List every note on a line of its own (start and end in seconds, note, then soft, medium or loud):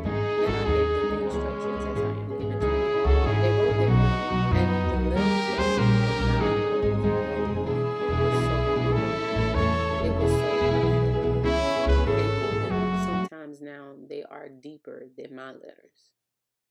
0.04 0.18 G#1 medium
0.04 0.17 G#2 medium
0.04 0.18 D#3 medium
0.04 0.18 G#3 medium
0.04 0.18 C4 medium
0.04 0.44 D#4 medium
0.04 0.18 D#4 medium
0.04 0.47 G#4 medium
0.04 0.18 G#4 medium
0.37 0.46 G#3 soft
0.37 0.47 C4 soft
0.37 0.46 D#4 medium
0.37 0.47 G#4 medium
0.46 0.60 G#1 medium
0.46 0.57 G#3 medium
0.46 0.57 C4 medium
0.46 0.57 D#4 medium
0.46 0.66 F#4 medium
0.46 0.57 G#4 medium
0.46 0.67 A4 loud
0.58 0.68 G#3 soft
0.58 0.67 C4 soft
0.58 0.68 D#4 soft
0.58 0.67 G#4 soft
0.65 0.95 D#2 medium
0.65 0.81 G#2 medium
0.65 0.81 D#3 medium
0.65 0.81 G#3 medium
0.65 0.81 C4 medium
0.65 1.24 D#4 medium
0.65 0.81 D#4 medium
0.65 1.23 G#4 medium
0.65 0.81 G#4 medium
1.01 1.09 G#3 soft
1.01 1.10 C4 soft
1.01 1.10 D#4 soft
1.01 1.11 G#4 medium
1.09 1.31 D#2 medium
1.09 1.21 G#3 medium
1.09 1.20 C4 medium
1.09 1.20 D#4 medium
1.09 1.20 G#4 medium
1.21 1.32 G#3 soft
1.21 1.31 C4 soft
1.21 1.30 C4 medium
1.21 1.31 D#4 soft
1.21 1.33 D#4 soft
1.21 1.31 G#4 soft
1.31 1.46 C#2 medium
1.31 1.45 C#3 medium
1.31 1.46 E3 medium
1.31 2.19 G#3 medium
1.31 1.46 B3 medium
1.31 2.19 C#4 medium
1.31 1.46 C#4 medium
1.31 1.46 G#4 medium
1.64 1.74 B3 soft
1.64 1.74 C#4 soft
1.64 1.74 G#4 medium
1.74 1.88 C#2 medium
1.74 1.85 E3 soft
1.74 1.85 B3 medium
1.74 1.85 C#4 medium
1.74 1.85 G#4 medium
1.86 1.95 B3 soft
1.86 1.95 C#4 soft
1.86 1.95 G#4 soft
1.95 2.23 G#1 medium
1.95 2.09 C#3 medium
1.95 2.09 E3 medium
1.95 2.10 B3 medium
1.95 2.10 C#4 medium
1.95 2.10 G#4 medium
2.30 2.39 B3 soft
2.30 2.39 C#4 soft
2.30 2.40 G#4 soft
2.39 2.53 G#1 medium
2.39 2.49 E3 medium
2.39 2.50 B3 soft
2.39 2.50 C#4 soft
2.39 2.49 G#4 medium
2.50 2.61 B3 soft
2.50 2.61 C#4 soft
2.50 2.60 G#4 soft
2.60 2.75 C#2 medium
2.60 2.75 C#3 medium
2.60 2.75 E3 medium
2.60 2.75 C#4 medium
2.60 2.75 D#4 medium
2.60 3.02 E4 medium
2.60 3.07 G#4 medium
2.60 2.75 G#4 medium
2.60 3.88 C#5 medium
2.60 3.88 E5 medium
2.60 7.63 D#6 medium
2.94 3.04 C#4 soft
2.94 3.04 D#4 medium
2.94 3.04 G#4 medium
3.04 3.18 C#2 medium
3.04 3.14 E3 medium
3.04 3.15 C#4 medium
3.04 3.15 D#4 medium
3.04 3.25 F#4 medium
3.04 3.14 G#4 medium
3.04 3.27 A4 loud
3.15 3.25 C#4 soft
3.15 3.25 D#4 soft
3.15 3.25 G#4 soft
3.24 3.52 G#1 loud
3.24 3.39 C#3 medium
3.24 3.39 E3 medium
3.24 3.39 C#4 medium
3.24 3.39 D#4 medium
3.24 3.89 E4 medium
3.24 3.89 G#4 medium
3.24 3.39 G#4 medium
3.60 3.67 C#4 soft
3.60 3.68 D#4 soft
3.60 3.68 G#4 medium
3.68 3.88 G#1 medium
3.68 3.78 E3 medium
3.68 3.78 C#4 medium
3.68 3.77 D#4 medium
3.68 3.76 G#4 medium
3.78 3.88 C#4 medium
3.78 3.87 D#4 soft
3.78 3.88 G#4 medium
3.87 4.03 B1 medium
3.87 4.01 B2 medium
3.87 4.02 F#3 medium
3.87 4.02 B3 medium
3.87 4.02 D#4 medium
3.87 4.49 D#4 medium
3.87 4.02 F#4 medium
3.87 4.54 F#4 loud
3.87 5.14 B4 medium
3.87 5.13 F#5 medium
4.20 4.29 B3 soft
4.20 4.30 D#4 medium
4.20 4.31 F#4 medium
4.30 4.44 B1 medium
4.30 4.41 F#3 medium
4.30 4.41 B3 medium
4.30 4.41 D#4 medium
4.30 4.40 F#4 medium
4.41 4.50 B3 soft
4.41 4.50 D#4 soft
4.41 4.50 F#4 soft
4.50 4.93 F#2 medium
4.50 4.65 B2 medium
4.50 4.65 F#3 medium
4.50 4.65 B3 medium
4.50 5.01 B3 medium
4.50 4.65 D#4 medium
4.50 5.00 D#4 loud
4.50 4.65 F#4 medium
4.84 4.93 B3 soft
4.84 4.94 D#4 soft
4.84 4.94 F#4 medium
4.93 5.14 B1 medium
4.93 5.04 F#3 medium
4.93 5.04 B3 medium
4.93 5.04 D#4 medium
4.93 5.03 F#4 medium
5.04 5.15 B3 soft
5.04 5.15 D#4 medium
5.04 5.14 F#4 medium
5.14 5.29 D#2 loud
5.14 5.28 D#3 medium
5.14 5.29 G3 medium
5.14 5.29 A#3 medium
5.14 5.29 C#4 loud
5.14 5.29 G4 loud
5.14 5.56 G4 loud
5.14 5.60 A#4 loud
5.14 6.39 C#5 medium
5.14 6.39 G5 medium
5.48 5.57 A#3 soft
5.48 5.57 C#4 medium
5.48 5.58 G4 medium
5.57 5.70 D#2 medium
5.57 5.67 G3 medium
5.57 5.67 A#3 medium
5.57 5.67 C#4 medium
5.57 5.66 G4 medium
5.57 5.78 G#4 medium
5.57 5.80 C5 loud
5.67 5.76 A#3 soft
5.67 5.76 C#4 medium
5.67 5.76 G4 medium
5.77 6.05 A#1 loud
5.77 5.91 D#3 medium
5.77 5.91 G3 medium
5.77 5.91 A#3 medium
5.77 5.91 C#4 medium
5.77 5.91 G4 medium
5.77 6.40 G4 loud
5.77 6.42 A#4 loud
6.09 6.18 A#3 soft
6.09 6.18 C#4 medium
6.09 6.19 G4 soft
6.18 6.40 A#1 loud
6.18 6.29 G3 medium
6.18 6.29 A#3 medium
6.18 6.28 C#4 medium
6.18 6.28 G4 medium
6.29 6.40 A#3 soft
6.29 6.40 C#4 soft
6.29 6.40 G4 soft
6.39 6.55 G#1 medium
6.39 6.53 G#2 medium
6.39 6.53 D#3 medium
6.39 6.54 G#3 medium
6.39 6.54 C4 medium
6.39 6.54 D#4 medium
6.39 6.78 D#4 medium
6.39 6.54 G#4 medium
6.39 6.78 G#4 medium
6.39 7.66 C5 medium
6.39 8.92 G#5 medium
6.71 6.81 G#3 soft
6.71 6.81 C4 soft
6.71 6.81 D#4 medium
6.71 6.82 G#4 soft
6.82 6.96 G#1 medium
6.82 6.93 G#3 medium
6.82 6.93 C4 medium
6.82 6.92 D#4 medium
6.82 6.92 G#4 medium
6.93 7.02 G#3 soft
6.93 7.03 C4 medium
6.93 7.03 D#4 soft
6.93 7.03 G#4 soft
7.02 7.47 D#2 medium
7.02 7.17 G#2 medium
7.02 7.17 D#3 medium
7.02 7.17 G#3 medium
7.02 7.47 C4 medium
7.02 7.17 C4 medium
7.02 7.47 D#4 medium
7.02 7.17 D#4 medium
7.02 7.17 G#4 medium
7.36 7.44 G#3 soft
7.36 7.45 C4 soft
7.36 7.45 D#4 soft
7.36 7.46 G#4 soft
7.45 7.65 F#1 loud
7.45 7.56 G#3 medium
7.45 7.55 C4 soft
7.45 7.55 D#4 medium
7.45 7.54 G#4 medium
7.55 7.65 G#3 soft
7.55 7.66 C4 soft
7.55 7.66 D#4 soft
7.55 7.65 G#4 soft
7.65 7.80 E1 medium
7.65 7.80 E3 medium
7.65 7.80 B3 medium
7.65 7.80 D4 medium
7.65 8.89 E4 medium
7.65 7.80 G#4 medium
7.65 8.94 G#4 medium
7.65 8.93 D5 medium
7.65 8.93 E6 medium
7.99 8.09 B3 soft
7.99 8.10 D4 soft
7.99 8.10 G#4 medium
8.08 8.22 E1 medium
8.08 8.21 E3 medium
8.08 8.20 B3 medium
8.08 8.20 D4 medium
8.08 8.18 G#4 medium
8.20 8.30 B3 soft
8.20 8.31 D4 medium
8.20 8.30 G#4 medium
8.30 8.58 B1 medium
8.30 8.45 E3 loud
8.30 8.45 B3 medium
8.30 8.45 D4 medium
8.30 8.45 G#4 medium
8.65 8.74 B3 soft
8.65 8.75 D4 medium
8.65 8.75 G#4 medium
8.73 8.93 B1 medium
8.73 8.85 E3 medium
8.73 8.85 B3 medium
8.73 8.85 D4 medium
8.77 8.85 G#4 medium
8.87 8.96 B3 medium
8.87 8.96 D4 soft
8.87 8.95 G#4 medium
8.91 9.08 A1 loud
8.91 9.55 E4 medium
8.91 9.57 A4 loud
8.91 10.18 C#5 medium
8.91 10.18 A5 medium
8.95 9.09 A2 medium
8.95 9.09 E3 medium
8.95 9.09 A3 medium
8.95 9.09 C#4 medium
8.95 9.09 E4 medium
8.95 9.09 A4 medium
8.95 11.42 E6 medium
9.29 9.37 A3 soft
9.29 9.37 C#4 soft
9.29 9.38 E4 medium
9.29 9.38 A4 medium
9.35 9.49 A1 medium
9.35 9.47 A3 medium
9.35 9.48 C#4 medium
9.40 9.48 E4 medium
9.40 9.48 A4 medium
9.49 9.58 A3 soft
9.49 9.58 C#4 soft
9.49 9.58 E4 soft
9.49 9.58 A4 medium
9.55 9.99 E2 medium
9.55 9.71 A2 medium
9.55 9.71 E3 medium
9.55 10.03 A4 medium
9.55 10.03 C#5 loud
9.59 9.71 A3 medium
9.59 9.71 C#4 medium
9.59 9.71 E4 loud
9.59 9.71 A4 loud
9.90 9.98 A3 soft
9.90 9.99 C#4 soft
9.90 9.99 E4 medium
9.90 9.99 A4 medium
9.98 10.18 F1 loud
9.98 10.09 A3 medium
9.98 10.09 C#4 medium
9.98 10.08 E4 medium
9.98 10.08 A4 medium
10.09 10.19 A3 medium
10.09 10.19 C#4 soft
10.09 10.19 E4 soft
10.09 10.19 A4 medium
10.16 10.33 E1 loud
10.16 10.33 E3 medium
10.16 11.13 E4 loud
10.16 11.13 G#4 loud
10.16 11.43 B4 loud
10.16 11.43 G#5 medium
10.20 10.33 B3 medium
10.20 10.33 E4 medium
10.20 10.33 G#4 medium
10.52 10.60 B3 soft
10.52 10.61 E4 medium
10.52 10.61 G#4 medium
10.60 10.74 E1 medium
10.60 10.71 E3 medium
10.60 10.71 B3 medium
10.60 10.71 E4 medium
10.60 10.70 G#4 medium
10.71 10.81 B3 medium
10.71 10.82 E4 medium
10.71 10.81 G#4 medium
10.81 11.08 B1 medium
10.81 10.95 E3 loud
10.81 10.95 B3 loud
10.81 10.95 E4 loud
10.81 10.95 G#4 medium
11.13 11.21 B3 medium
11.13 11.22 E4 medium
11.13 11.23 G#4 medium
11.22 11.43 B1 medium
11.22 11.33 E3 medium
11.22 11.33 B3 medium
11.22 11.32 E4 medium
11.22 11.32 G#4 medium
11.33 11.42 B3 soft
11.33 11.43 E4 soft
11.33 11.43 G#4 medium
11.43 11.58 C#2 loud
11.43 11.57 C#3 medium
11.43 11.57 E3 medium
11.43 11.57 B3 medium
11.43 12.25 C#4 loud
11.43 11.57 E4 medium
11.43 11.84 E4 loud
11.43 11.57 G#4 medium
11.43 12.70 C#5 medium
11.43 12.70 B5 medium
11.43 12.70 E6 loud
11.75 11.84 B3 soft
11.75 11.85 E4 medium
11.75 11.85 G#4 medium
11.86 11.99 C#2 medium
11.86 11.96 E3 medium
11.86 11.96 B3 medium
11.86 11.96 E4 medium
11.86 11.96 G#4 medium
11.86 12.06 B4 loud
11.97 12.05 B3 medium
11.97 12.06 E4 medium
11.97 12.06 G#4 medium
12.06 12.34 G#1 medium
12.06 12.20 C#3 medium
12.06 12.20 E3 medium
12.06 12.20 B3 medium
12.06 12.21 E4 medium
12.06 12.20 G#4 medium
12.06 12.72 A4 medium
12.41 12.50 B3 soft
12.41 12.50 E4 medium
12.41 12.51 G#4 medium
12.49 12.63 G#1 medium
12.49 12.61 E3 medium
12.49 12.60 B3 medium
12.49 12.59 E4 medium
12.49 12.58 G#4 medium
12.60 12.70 B3 soft
12.60 12.70 E4 soft
12.60 12.70 G#4 medium
12.69 13.11 F#1 medium
12.69 12.84 F#2 medium
12.69 12.84 C#3 medium
12.69 12.84 F#3 medium
12.69 12.84 A3 medium
12.69 12.84 C#4 medium
12.69 12.85 F#4 medium
12.69 13.28 F#4 medium
12.69 13.28 A4 medium
12.69 13.28 F#5 medium
12.69 13.28 C#6 medium
12.91 13.05 F#3 soft
12.91 13.05 A3 soft
12.91 13.05 C#4 medium
12.91 13.06 F#4 medium
13.12 13.23 F#3 medium
13.12 13.23 A3 medium
13.12 13.22 C#4 medium
13.12 13.22 F#4 medium
13.23 13.28 F#3 soft
13.23 13.28 A3 soft
13.23 13.28 C#4 soft
13.23 13.28 F#4 soft